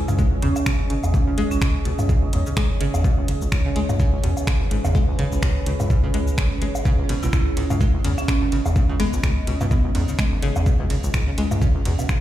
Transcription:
Already playing: ambient pad C#4 G#4 D#5
0.08 analog synth bass C#2, synth pluck C#3, mid tom, cabasa, low woodblock
0.19 synth pluck G#3, kick, cabasa
0.32 analog synth bass C#2
0.42 analog synth bass E2, synth pluck C#3, marimba C#4, closed hi-hat
0.56 marimba C#4, cabasa, low woodblock
0.66 synth pluck B2, finger snap, kick, cabasa
0.80 analog synth bass G#1
0.90 analog synth bass G#1, synth pluck C#3, closed hi-hat
1.04 analog synth bass E2, cabasa, low woodblock
1.14 synth pluck G#2, kick, cabasa
1.27 analog synth bass C#2, synth pluck C#3
1.38 analog synth bass G#1, synth pluck G#3, closed hi-hat
1.51 analog synth bass C#2, marimba C#4, cabasa
1.62 analog synth bass C#2, synth pluck C#3, marimba C#4, finger snap, kick, cabasa
1.85 analog synth bass C#2, synth pluck B2, closed hi-hat
1.99 analog synth bass C#2, mid tom, cabasa, low woodblock
2.09 synth pluck C#3, kick, cabasa
2.23 analog synth bass C#2
2.33 analog synth bass E2, synth pluck G#2, closed hi-hat
2.46 synth pluck C#3, cabasa
2.57 synth pluck G#3, finger snap, kick, cabasa
2.70 analog synth bass G#1
2.81 analog synth bass G#1, synth pluck C#3, closed hi-hat
2.94 analog synth bass E2, cabasa, low woodblock
3.04 synth pluck B2, kick, cabasa
3.18 analog synth bass C#2
3.28 analog synth bass G#1, synth pluck C#3, closed hi-hat
3.35 ambient pad B4
3.42 analog synth bass C#2, cabasa
3.52 analog synth bass C#2, synth pluck G#2, finger snap, kick, cabasa
3.65 synth pluck C#3
3.76 analog synth bass C#2, synth pluck G#3, closed hi-hat
3.89 analog synth bass C#2, mid tom, cabasa, low woodblock
4.00 synth pluck C#3, kick, cabasa
4.13 analog synth bass C#2
4.23 analog synth bass E2, synth pluck B2, closed hi-hat
4.37 cabasa, low woodblock
4.47 synth pluck C#3, finger snap, kick, cabasa
4.61 analog synth bass G#1
4.71 analog synth bass G#1, synth pluck G#2, closed hi-hat
4.85 analog synth bass E2, synth pluck C#3, cabasa, low woodblock
4.95 synth pluck G#3, kick, cabasa
5.08 analog synth bass C#2
5.19 analog synth bass G#1, synth pluck C#3, closed hi-hat
5.32 analog synth bass C#2, cabasa
5.43 analog synth bass C#2, synth pluck B2, finger snap, kick, closed hi-hat, cabasa
5.66 analog synth bass C#2, synth pluck C#3, closed hi-hat
5.80 analog synth bass C#2, mid tom, cabasa, low woodblock
5.90 synth pluck G#2, kick, cabasa
6.04 analog synth bass C#2, synth pluck C#3
6.14 analog synth bass C#2, synth pluck G#3, closed hi-hat
6.28 cabasa
6.38 synth pluck C#3, finger snap, kick, cabasa
6.62 analog synth bass G#1, synth pluck G#3, closed hi-hat
6.75 cabasa, low woodblock
6.85 synth pluck C#3, kick, cabasa
6.99 analog synth bass C#2
7.09 analog synth bass G#1, synth pluck B2, closed hi-hat, ride
7.16 ambient pad D#5
7.23 analog synth bass C#2, synth pluck B2, marimba E4, cabasa
7.33 analog synth bass C#2, synth pluck C#3, marimba E4, finger snap, kick, cabasa
7.57 analog synth bass C#2, synth pluck G#2, closed hi-hat, ride
7.70 analog synth bass C#2, synth pluck C#3, mid tom, cabasa, low woodblock
7.81 synth pluck G#3, kick, cabasa
7.94 analog synth bass C#2
8.04 analog synth bass E2, synth pluck C#3, closed hi-hat, ride
8.18 marimba C#4, cabasa, low woodblock
8.28 synth pluck B2, marimba C#4, finger snap, kick, cabasa
8.42 analog synth bass G#1, synth pluck B2
8.52 analog synth bass G#1, synth pluck C#3, closed hi-hat, ride
8.66 analog synth bass E2, cabasa, low woodblock
8.76 synth pluck G#2, kick, cabasa
8.89 analog synth bass C#2, synth pluck C#3
9.00 analog synth bass G#1, synth pluck G#3, marimba B3, closed hi-hat, ride
9.13 analog synth bass C#2, cabasa
9.23 analog synth bass C#2, synth pluck C#3, finger snap, kick, cabasa
9.47 analog synth bass C#2, synth pluck B2, closed hi-hat, ride
9.61 analog synth bass C#2, synth pluck B2, mid tom, cabasa, low woodblock
9.71 synth pluck C#3, marimba B3, kick, cabasa
9.85 analog synth bass C#2
9.95 analog synth bass E2, synth pluck G#2, closed hi-hat, ride
10.08 synth pluck C#3, cabasa
10.19 synth pluck G#3, finger snap, kick, cabasa
10.32 analog synth bass G#1
10.42 analog synth bass G#1, synth pluck C#3, closed hi-hat, ride
10.56 analog synth bass E2, cabasa, low woodblock
10.66 synth pluck B2, kick, cabasa
10.80 analog synth bass C#2, synth pluck B2
10.90 analog synth bass G#1, synth pluck C#3, closed hi-hat, ride
10.97 ambient pad F#5
11.04 analog synth bass C#2, cabasa
11.14 analog synth bass C#2, synth pluck G#2, finger snap, kick, cabasa
11.28 synth pluck C#3
11.38 analog synth bass C#2, synth pluck G#3, closed hi-hat, ride
11.51 analog synth bass C#2, mid tom, cabasa, low woodblock
11.62 synth pluck C#3, kick, cabasa
11.75 analog synth bass C#2
11.85 analog synth bass E2, synth pluck B2, closed hi-hat, ride
11.99 synth pluck B2, cabasa, low woodblock
12.09 synth pluck C#3, finger snap, kick, cabasa

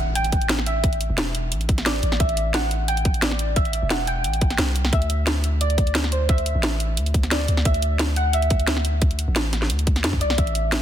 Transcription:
Already playing: 808-style bass A1, synth pluck F#5, impact
0.15 synth pluck G5, closed hi-hat
0.24 closed hi-hat
0.32 kick, closed hi-hat
0.41 closed hi-hat
0.49 snare, closed hi-hat
0.59 snare
0.66 synth pluck E5, closed hi-hat
0.84 kick, closed hi-hat
0.93 closed hi-hat
1.01 closed hi-hat
1.10 808-style bass E1
1.18 snare, closed hi-hat
1.35 closed hi-hat
1.52 808-style bass A1, closed hi-hat
1.61 closed hi-hat
1.69 kick, closed hi-hat
1.78 snare, closed hi-hat
1.86 synth pluck D5, snare, closed hi-hat
2.03 808-style bass A1, closed hi-hat
2.12 snare
2.20 808-style bass A1, synth pluck E5, kick, closed hi-hat
2.29 closed hi-hat
2.37 closed hi-hat
2.54 synth pluck F#5, snare, closed hi-hat
2.71 closed hi-hat
2.88 synth pluck G5, closed hi-hat
2.97 closed hi-hat
3.05 kick, closed hi-hat
3.14 closed hi-hat
3.22 synth pluck D5, snare, closed hi-hat
3.31 snare
3.39 closed hi-hat
3.56 synth pluck E5, kick, closed hi-hat
3.65 closed hi-hat
3.73 closed hi-hat
3.82 808-style bass E1
3.90 synth pluck F#5, snare, closed hi-hat
4.07 synth pluck G5, closed hi-hat
4.24 808-style bass A1, closed hi-hat
4.33 closed hi-hat
4.41 kick, closed hi-hat
4.50 snare, closed hi-hat
4.58 808-style bass C2, snare, closed hi-hat
4.76 closed hi-hat
4.85 snare
4.93 808-style bass D2, synth pluck E5, kick, closed hi-hat
5.02 closed hi-hat
5.10 closed hi-hat
5.27 snare, closed hi-hat
5.44 closed hi-hat
5.61 synth pluck D5, closed hi-hat
5.70 closed hi-hat
5.78 kick, closed hi-hat
5.87 closed hi-hat
5.95 snare, closed hi-hat
6.04 snare
6.12 synth pluck C5, closed hi-hat
6.29 synth pluck E5, kick, closed hi-hat
6.38 closed hi-hat
6.46 closed hi-hat
6.55 808-style bass A1
6.63 snare, closed hi-hat
6.80 closed hi-hat
6.97 808-style bass D2, closed hi-hat
7.06 closed hi-hat
7.14 kick, closed hi-hat
7.23 snare, closed hi-hat
7.31 synth pluck D5, snare, closed hi-hat
7.48 808-style bass D2, closed hi-hat
7.57 snare
7.65 808-style bass D2, synth pluck E5, kick, closed hi-hat
7.74 closed hi-hat
7.82 closed hi-hat
7.99 snare, closed hi-hat
8.16 synth pluck F#5, closed hi-hat
8.33 synth pluck E5, closed hi-hat
8.42 closed hi-hat
8.50 kick, closed hi-hat
8.60 closed hi-hat
8.67 snare, closed hi-hat
8.77 snare
8.85 closed hi-hat
9.02 kick, closed hi-hat
9.11 closed hi-hat
9.19 closed hi-hat
9.28 808-style bass A1
9.36 snare, closed hi-hat
9.53 snare, closed hi-hat
9.62 snare
9.70 808-style bass D2, closed hi-hat
9.79 closed hi-hat
9.87 kick, closed hi-hat
9.96 snare, closed hi-hat
10.04 808-style bass F#2, snare, closed hi-hat
10.13 kick
10.21 808-style bass C2, synth pluck D5, closed hi-hat
10.30 snare
10.38 808-style bass A1, synth pluck E5, kick, closed hi-hat
10.47 closed hi-hat
10.55 closed hi-hat
10.72 snare, closed hi-hat

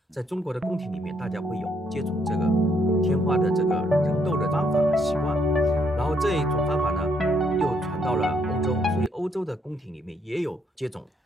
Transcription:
0.62 ambient pad F#2 E3 A3 F#4, synth keys F#3, synth pluck E5
0.83 synth keys F#5
1.03 synth keys A5
1.24 synth keys F#3
1.45 synth keys F#5
1.66 synth pluck F#5
1.86 synth keys F#3
2.07 synth keys F#5
2.27 synth pluck G#5
2.48 synth keys F#3
2.89 synth keys A4
3.09 synth keys F#3
3.29 synth keys F#5
3.50 synth keys A5
3.71 synth pluck F#5
3.91 ambient pad D2 D3 D4, synth keys D3, synth pluck D5
4.12 synth keys D5
4.32 synth keys C#6
4.53 synth keys D3
4.74 synth keys D5
4.93 synth pluck E5
5.15 synth keys D3
5.36 synth keys D5
5.55 synth pluck D5
5.76 synth keys D3
6.17 synth keys C#6
6.38 synth keys D3
6.58 synth keys D5
6.79 synth keys C#6
7.20 ambient pad F#2 E3 A3, synth keys F#3, synth pluck E5
7.41 synth keys F#5
7.61 synth keys A5
7.82 synth keys F#3
8.02 synth keys F#5
8.23 synth pluck F#5
8.44 synth keys F#3
8.65 synth keys F#5
8.84 synth pluck G#5

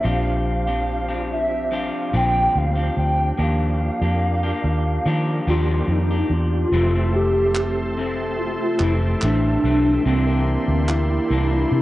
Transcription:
0.00 clean electric guitar F3, tonewheel organ C4 D4 F4
0.04 fingered electric bass A#1, clean electric guitar C4 D4 G4, tonewheel organ G4, soft synth lead F5
0.48 soft synth lead F5
0.67 clean electric guitar F3 C4 D4 G4
1.09 clean electric guitar F3 C4 D4 G4
1.32 soft synth lead E5
1.71 clean electric guitar F3 C4 D4 G4, soft synth lead F5
2.13 fingered electric bass A#1, clean electric guitar A#2 D3 F3 C4 D4 G4, soft synth lead G5
2.56 fingered electric bass D2, soft synth lead F5
2.76 clean electric guitar F3 C4 D4 G4
2.97 fingered electric bass D2, soft synth lead G5
3.36 fingered electric bass D#2, clean electric guitar F3 A#3 D4, tonewheel organ A#3 F4 D5
3.40 clean electric guitar G4, tonewheel organ G4, soft synth lead F5
4.01 fingered electric bass F2, clean electric guitar A#3 D4 G4
4.43 clean electric guitar A#3 D4 G4
4.64 fingered electric bass D#2
5.06 fingered electric bass D#3, clean electric guitar F3 A#3 D4 G4
5.47 fingered electric bass D#2, clean electric guitar D#3 F3 A#3 D4 G4, soft synth lead F4
5.88 fingered electric bass F2, soft synth lead D#4
6.11 clean electric guitar A#3 D4 G4
6.30 fingered electric bass E2, soft synth lead F4
6.70 fingered electric bass F1, clean electric guitar F2 C3 E3 A3 C4, tonewheel organ G#3 C4 E5, analog synth pad A4 E5 A5 C6
6.74 tonewheel organ A3 G4
6.94 clean electric guitar E3 A3 C4
7.15 soft synth lead G4
7.55 clap
7.98 clean electric guitar C3 A3 C4
8.39 soft synth lead F4
8.80 fingered electric bass F1, clean electric guitar C3 E3 A3 C4, soft synth lead E4, clap
9.21 fingered electric bass A1, clean electric guitar C3 E3 A3 C4, soft synth lead D4, clap
9.64 fingered electric bass B1, clean electric guitar E3 A3 C4
10.02 fingered electric bass C2, clean electric guitar C3, tonewheel organ A#3 D4 E4, analog synth pad A#3 D5 C6, soft synth lead C4
10.07 clean electric guitar E3 A#3 D4, tonewheel organ G4
10.27 clean electric guitar E3 A#3 D4
10.68 fingered electric bass D2
10.88 soft synth lead E4, clap
11.30 fingered electric bass C2, clean electric guitar C3 E3 A#3 D4
11.72 fingered electric bass C3

